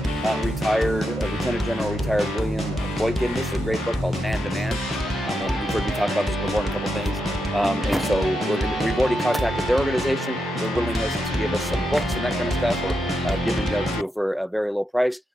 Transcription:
<<
  \new Staff \with { instrumentName = "Lead electric guitar" } { \time 4/4 \key f \major \tempo 4 = 154 r1 | r1 | r1 | \key f \mixolydian <c' c''>8 <ees' ees''>8 <f' f''>8 <g' g''>8 <a' a''>16 <g' g''>8. <ees' ees''>16 <c' c''>16 <d' d''>8~ |
<d' d''>8 r2. r8 | <c' c''>8 <d' d''>8 <fis' fis''>8 <g' g''>8 <fis' fis''>4 <a' a''>8 <a' a''>8~ | <a' a''>2. r4 | <f' f''>8 <d' d''>4 <c' c''>8 <g' g''>8 <f' f''>4 <ees' ees''>8 |
<f' f''>8 <f' f''>4. <c' c''>4. r8 | }
  \new Staff \with { instrumentName = "Distorted electric guitar" } { \clef bass \time 4/4 \key f \major <d a d'>8 <d a d'>8 <d a>8 <d a d'>8 <d a>8 <d a>8 <d a d'>8 <g, d g>8 | <g, d g>8 <g, d>8 <g, d>8 <g, d g>8 <g, d>8 <g, d>8 <g, d g>8 <g, d>8 | <f, c f>8 <f, c f>8 <f, c>8 <f, c f>8 <f, c>8 <f, c>8 <f, c f>8 <f, c>8 | \key f \mixolydian <c g c'>8 <c g c'>8 <c g c'>8 <c g c'>8 <c g c'>8 <c g c'>8 <c g c'>8 <c g c'>8 |
<g, d g>8 <g, d g>8 <g, d g>8 <g, d g>8 <g, d g>8 <g, d g>8 <g, d g>8 <d a d'>8 | <d a d'>8 <d a d'>8 <d a d'>8 <d a d'>8 <d a d'>8 <d a d'>8 <d a d'>8 <d a d'>8 | <f, c f>8 <f, c f>8 <f, c f>8 <f, c f>8 <f, c f>8 <f, c f>8 <f, c f>8 <f, c f>8 | <f, c f>8 <f, c f>8 <f, c f>8 <f, c f>8 <f, c f>8 <f, c f>8 <f, c f>8 <f, c f>8 |
<f, c f>8 <f, c f>8 <f, c f>8 <f, c f>8 <f, c f>8 <f, c f>8 <f, c f>8 <f, c f>8 | }
  \new Staff \with { instrumentName = "Distorted electric guitar" } { \clef bass \time 4/4 \key f \major <d a d'>8 <d a d'>8 <d a>8 <d a d'>8 <d a>8 <d a>8 <d a d'>8 <g, d g>8 | <g, d g>8 <g, d>8 <g, d>8 <g, d g>8 <g, d>8 <g, d>8 <g, d g>8 <g, d>8 | <f, c f>8 <f, c f>8 <f, c>8 <f, c f>8 <f, c>8 <f, c>8 <f, c f>8 <f, c>8 | \key f \mixolydian <c g c'>8 <c g c'>8 <c g c'>8 <c g c'>8 <c g c'>8 <c g c'>8 <c g c'>8 <c g c'>8 |
<g, d g>8 <g, d g>8 <g, d g>8 <g, d g>8 <g, d g>8 <g, d g>8 <g, d g>8 <d a d'>8 | <d a d'>8 <d a d'>8 <d a d'>8 <d a d'>8 <d a d'>8 <d a d'>8 <d a d'>8 <d a d'>8 | <f, c f>8 <f, c f>8 <f, c f>8 <f, c f>8 <f, c f>8 <f, c f>8 <f, c f>8 <f, c f>8 | <f, c f>8 <f, c f>8 <f, c f>8 <f, c f>8 <f, c f>8 <f, c f>8 <f, c f>8 <f, c f>8 |
<f, c f>8 <f, c f>8 <f, c f>8 <f, c f>8 <f, c f>8 <f, c f>8 <f, c f>8 <f, c f>8 | }
  \new Staff \with { instrumentName = "Overdriven electric guitar" } { \clef bass \time 4/4 \key f \major r1 | r1 | r1 | \key f \mixolydian r1 |
r1 | <d a d'>8 <d a d'>8 <d a d'>8 <d a d'>8 <d a d'>8 <d a d'>8 <d a d'>8 <d a d'>8 | <f, c f>8 <f, c f>8 <f, c f>8 <f, c f>8 <f, c f>8 <f, c f>8 <f, c f>8 <f, c f>8 | <f, c f>4. <f, c f>2~ <f, c f>8 |
<f, c f>4. <f, c f>2~ <f, c f>8 | }
  \new Staff \with { instrumentName = "Picked electric bass" } { \clef bass \time 4/4 \key f \major d,8 d,8 c,4 d,8 d,8 a,,8 g,,8 | g,,8 g,,8 f,,4 g,,8 g,,8 g,,8 g,,8 | f,,8 f,,8 d,4 f,,8 f,,8 f,,8 f,,8 | \key f \mixolydian c,8 c,8 c,8 g,8 c,8 c,8 c,8 g,8 |
g,,4 g,,8 g,,8 g,8 g,,8 g,,8 d,8 | d,8 d,8 d,8 a,8 d,8 d,8 d,8 a,8 | f,,4 f,,8 f,,8 r2 | f,,8 f,,8 f,8 f,,8 f,,8 c,8 f,,8 f,,8 |
f,,8 f,,8 f,8 f,,8 f,,8 c,8 f,,8 bes,,8 | }
  \new DrumStaff \with { instrumentName = "Drums" } \drummode { \time 4/4 <hho bd>8 sn8 <hho bd>8 sn8 <hho bd>8 sn8 <hho bd>8 sn8 | <hho bd>8 sn8 <hho bd>8 sn8 <hho bd>8 sn8 <hho bd>8 sn8 | <hho bd>8 sn8 <hho bd>8 sn8 <hho bd>8 sn8 <bd sn>8 sn8 | <cymc bd>8 sn16 bd16 <bd cymr>8 sn8 <bd cymr>8 sn16 bd16 <bd cymr>8 sn8 |
<bd cymr>8 sn16 bd16 <bd cymr>8 sn8 <bd cymr>8 sn16 bd16 <bd cymr>8 sn8 | <bd cymr>8 sn16 bd16 <bd cymr>8 sn8 <bd cymr>8 sn16 bd16 <bd cymr>8 sn8 | <bd cymr>8 sn16 bd16 <bd cymr>8 sn8 r4 sn8 tomfh8 | <cymc bd>8 sn8 <bd cymr>8 sn8 <bd cymr>8 sn16 bd16 <bd cymr>8 sn8 |
<bd cymr>8 sn8 <bd cymr>8 sn8 <bd cymr>8 sn16 bd16 <bd cymr>8 sn8 | }
>>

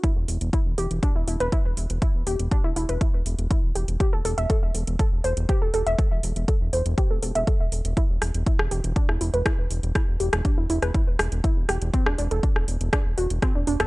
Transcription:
<<
  \new Staff \with { instrumentName = "Synth arpeggio sound" } { \time 4/4 \key a \dorian \tempo 4 = 121 e'16 r8. e'16 r16 g'16 r16 d'16 e'16 e'16 b'16 e'16 r8. | e'16 r16 g'16 r16 d'16 e'16 e'16 b'16 e'16 r8. e'16 r16 g'16 r16 | g'16 a'16 a'16 e''16 a'16 r8. a'16 r16 c''16 r16 g'16 a'16 a'16 e''16 | a'16 r8. a'16 r16 c''16 r16 g'16 a'16 a'16 e''16 a'16 r8. |
e'16 r8. e'16 r16 g'16 r16 d'16 e'16 e'16 b'16 e'16 r8. | e'16 r16 g'16 r16 d'16 e'16 e'16 b'16 e'16 r8. e'16 r16 g'16 r16 | c'16 d'16 d'16 a'16 d'16 r8. d'16 r16 fis'16 r16 c'16 d'16 d'16 a'16 | }
  \new Staff \with { instrumentName = "Analog synth bass" } { \clef bass \time 4/4 \key a \dorian r16 e,,16 e,,16 e,,16 r16 e,,16 e,,16 e,,16 r16 e,,16 e,,16 e,,16 r16 e,,16 e,,16 e,,16 | r16 e,,16 e,,16 e,,16 r16 e,,16 e,,16 e,,16 r16 e,,16 e,,16 e,,16 r16 e,,16 e,,16 e,,16 | r16 e,,16 e,,16 e,,16 r16 e,,16 e,,16 e,,16 r16 e,,16 e,,16 e,,16 r16 e,,16 e,,16 e,,16 | r16 e,,16 e,,16 e,,16 r16 e,,16 e,,16 e,,16 r16 e,,16 e,,16 e,,16 r16 e,,16 e,,16 e,,16 |
r16 e,,16 e,,16 e,,16 r16 e,,16 e,,16 e,,16 r16 e,,16 e,,16 e,,16 r16 e,,16 e,,16 e,,16 | r16 e,,16 e,,16 e,,16 r16 e,,16 e,,16 e,,16 r16 e,,16 e,,16 e,,16 r16 e,,16 e,,16 e,,16 | r16 e,,16 e,,16 e,,16 r16 e,,16 e,,16 e,,16 r16 e,,16 e,,16 e,,16 r16 e,,16 e,,16 e,,16 | }
  \new DrumStaff \with { instrumentName = "Drums" } \drummode { \time 4/4 <hh bd>8 hho16 hh16 <hh bd>8 hho16 hh16 <hh bd>8 hho16 hh16 <hh bd>8 hho16 hh16 | <hh bd>8 hho16 hh16 <hh bd>8 hho16 hh16 <hh bd>8 hho16 hh16 <hh bd>8 hho16 hh16 | <hh bd>8 hho16 hh16 <hh bd>8 hho16 hh16 <hh bd>8 hho16 hh16 <hh bd>8 hho16 hh16 | <hh bd>8 hho16 hh16 <hh bd>8 hho16 hh16 <hh bd>8 hho16 hh16 <hh bd>8 hho16 hh16 |
<hh bd>8 <hho ss>16 hh16 <hh bd>16 ss16 hho16 hh16 <hh bd>16 ss16 hho16 hh16 <hh bd ss>8 hho16 hh16 | <hh bd ss>8 hho16 <hh ss>16 <hh bd>8 hho16 <hh ss>16 <hh bd>8 <hho ss>16 hh16 <hh bd>8 <hho ss>16 hh16 | <hh bd>16 ss16 hho16 hh16 <hh bd>16 ss16 hho16 hh16 <hh bd ss>8 hho16 hh16 <hh bd ss>8 hho16 <hh ss>16 | }
>>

